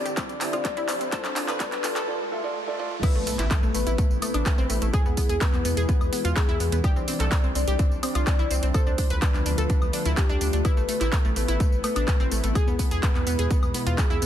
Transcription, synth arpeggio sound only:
0.05 0.13 G4 medium
0.17 0.25 C4 medium
0.41 0.48 C4 medium
0.53 0.60 F4 medium
0.65 0.72 C4 medium
0.77 0.84 E4 loud
0.89 0.96 C4 medium
1.01 1.08 C4 medium
1.13 1.20 A4 loud
1.25 1.32 D4 medium
1.36 1.44 D4 medium
1.48 1.56 B4 medium
1.60 1.67 D4 medium
1.72 1.79 D4 medium
1.84 1.91 D4 medium
1.96 2.03 A4 medium
3.03 3.10 E4 loud
3.15 3.22 A3 medium
3.27 3.34 A3 medium
3.39 3.46 E4 medium
3.51 3.58 A3 medium
3.63 3.70 A3 medium
3.75 3.82 A3 medium
3.87 3.94 E4 medium
3.98 4.06 A3 medium
4.22 4.29 A3 medium
4.34 4.41 D4 medium
4.46 4.53 A3 medium
4.58 4.65 C4 loud
4.70 4.77 A3 medium
4.82 4.89 A3 medium
4.94 5.01 G#4 loud
5.06 5.13 B3 medium
5.17 5.25 B3 medium
5.29 5.36 G#4 medium
5.41 5.48 B3 medium
5.53 5.60 B3 medium
5.65 5.72 B3 medium
5.77 5.84 G#4 medium
5.89 5.96 B3 medium
6.13 6.20 B3 medium
6.25 6.32 F4 medium
6.36 6.44 B3 medium
6.49 6.56 E4 loud
6.60 6.68 B3 medium
6.72 6.79 B3 medium
6.84 6.91 G4 loud
6.96 7.03 C4 medium
7.08 7.15 C4 medium
7.20 7.27 A4 medium
7.32 7.39 C4 medium
7.44 7.51 C4 medium
7.55 7.63 C4 medium
7.68 7.75 G4 medium
7.79 7.87 C4 medium
8.03 8.10 C4 medium
8.15 8.22 F4 medium
8.27 8.34 C4 medium
8.39 8.46 E4 medium
8.51 8.58 C4 medium
8.63 8.70 C4 medium
8.74 8.82 A4 loud
8.87 8.94 D4 medium
8.98 9.06 D4 medium
9.10 9.17 B4 medium
9.22 9.29 D4 medium
9.34 9.41 D4 medium
9.46 9.53 D4 medium
9.58 9.65 A4 medium
9.70 9.77 D4 medium
9.94 10.01 D4 medium
10.06 10.13 E4 medium
10.17 10.25 D4 medium
10.29 10.36 D4 loud
10.41 10.48 D4 medium
10.53 10.60 D4 medium
10.65 10.72 E4 loud
10.77 10.84 A3 medium
10.89 10.96 A3 medium
11.01 11.08 E4 loud
11.12 11.20 A3 medium
11.25 11.32 A3 medium
11.36 11.44 A3 medium
11.48 11.55 E4 medium
11.60 11.67 A3 medium
11.84 11.91 A3 medium
11.96 12.03 D4 medium
12.08 12.15 A3 medium
12.20 12.27 C4 medium
12.32 12.39 A3 medium
12.44 12.51 A3 medium
12.55 12.63 G#4 loud
12.68 12.75 B3 medium
12.79 12.87 B3 medium
12.91 12.98 G#4 medium
13.03 13.10 B3 medium
13.15 13.22 B3 medium
13.27 13.34 B3 medium
13.39 13.46 G#4 medium
13.51 13.58 B3 medium
13.74 13.82 B3 medium
13.86 13.94 F4 medium
13.98 14.06 B3 medium
14.10 14.17 E4 medium
14.22 14.25 B3 medium

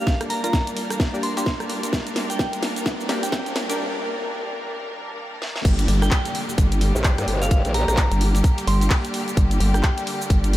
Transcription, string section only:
0.00 5.61 G3 medium
0.00 5.61 A#3 medium
0.00 5.61 D4 medium
0.00 5.61 A#4 medium
5.65 10.56 D3 medium
5.65 10.56 G3 medium
5.65 10.56 A#3 medium
5.65 10.56 G4 medium

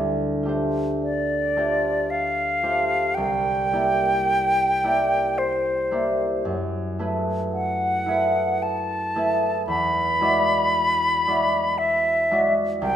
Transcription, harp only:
0.00 3.22 D2 soft
0.00 3.17 G3 soft
0.00 3.16 E4 soft
0.00 0.45 G4 soft
0.00 0.45 C5 soft
0.43 1.55 A3 soft
0.43 1.56 F4 soft
0.43 1.56 G4 soft
0.49 1.56 C5 soft
1.56 2.61 A3 soft
1.56 2.62 F4 soft
1.56 2.62 G4 soft
1.56 2.63 C5 soft
2.63 3.22 A3 soft
2.63 3.22 F4 soft
2.63 3.72 G4 soft
2.63 6.50 C5 soft
3.17 6.50 C2 soft
3.73 4.83 A#3 soft
3.73 4.83 E4 soft
3.73 4.83 G4 soft
3.73 4.84 D5 soft
4.84 5.90 A#3 soft
4.84 5.91 E4 soft
4.84 5.91 G4 soft
4.84 5.92 D5 soft
5.91 6.50 A#3 soft
5.91 6.98 E4 soft
5.91 6.50 G4 soft
5.91 6.51 D5 soft
6.45 9.72 F#2 soft
6.99 8.06 A3 soft
6.99 8.06 E4 soft
6.99 8.07 G#4 soft
6.99 8.07 B4 soft
8.06 9.14 A3 soft
8.06 9.15 E4 soft
8.06 9.15 G#4 soft
8.11 9.16 B4 soft
9.15 9.72 A3 soft
9.15 10.20 E4 soft
9.15 12.88 G#4 soft
9.15 12.88 B4 soft
9.68 12.88 E2 soft
10.21 11.26 G#3 soft
10.21 11.26 E4 soft
10.21 11.27 F#4 soft
10.21 11.27 D5 soft
11.27 12.30 G#3 soft
11.27 12.30 E4 soft
11.27 12.31 F#4 soft
11.27 12.31 D5 soft
12.31 12.87 G#3 soft
12.31 12.96 E4 soft
12.31 12.88 F#4 soft
12.31 12.96 D5 soft
12.82 12.96 C2 soft

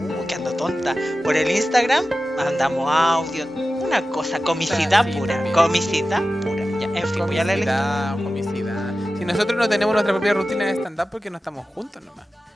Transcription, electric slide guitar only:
0.69 0.95 F4 medium
0.96 1.24 G4 medium
1.25 2.14 A4 medium
2.11 2.94 C5 medium
4.73 5.32 A#4 medium
5.30 5.59 C5 medium
5.60 6.17 A4 medium
6.17 6.46 G4 medium
6.46 7.03 A4 medium
7.04 8.15 A#4 medium
9.35 9.88 A4 medium
9.93 10.22 A#4 medium
10.22 10.85 A4 medium

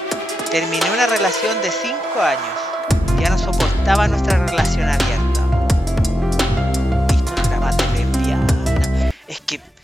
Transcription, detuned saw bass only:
2.91 3.77 F1 loud
3.77 4.04 C2 loud
4.05 4.47 C2 loud
4.58 5.19 F1 loud
5.17 5.51 C2 loud
5.52 5.68 C2 medium
5.70 6.56 F1 loud
6.57 6.83 C2 loud
6.85 7.26 C2 medium
7.37 7.98 F1 loud
7.96 8.30 C2 loud
8.31 8.48 C2 medium
8.49 9.11 C2 loud

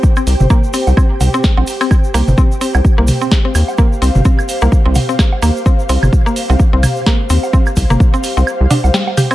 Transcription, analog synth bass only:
0.27 0.35 C2 loud
0.40 0.46 G1 medium
0.87 0.93 C2 medium
1.21 1.29 C2 medium
1.58 1.63 A#1 medium
2.14 2.22 C2 loud
2.28 2.34 G1 medium
2.75 2.81 C2 medium
2.98 3.11 C2 loud
3.55 3.63 D#2 medium
4.02 4.10 C2 loud
4.15 4.21 G1 medium
4.62 4.68 C2 medium
4.86 4.98 C2 loud
5.42 5.50 D#2 medium
5.89 5.97 C2 loud
6.03 6.09 G1 medium
6.50 6.56 C2 medium
6.73 6.86 C2 loud
7.30 7.38 D#2 medium
7.77 7.85 C2 loud
7.90 7.96 G1 medium
8.37 8.43 C2 medium
8.61 8.67 C2 loud
8.84 8.90 C2 medium

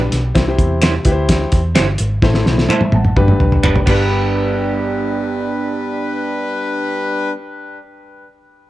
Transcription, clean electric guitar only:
0.82 0.92 C4 medium
0.82 0.93 E4 medium
0.82 0.93 G4 medium
0.82 0.93 C5 medium
1.75 1.86 C4 medium
1.75 1.86 E4 medium
1.75 1.87 G4 medium
1.75 1.87 C5 loud
2.69 2.80 C4 medium
2.69 2.80 E4 medium
2.69 2.80 A4 medium
2.69 2.81 C5 medium
3.63 3.74 B3 medium
3.63 3.74 D4 medium
3.63 3.75 G4 medium
3.63 3.75 B4 medium
3.86 7.36 B3 medium
3.86 7.38 D4 medium
3.86 7.39 G4 medium
3.91 7.41 B4 medium

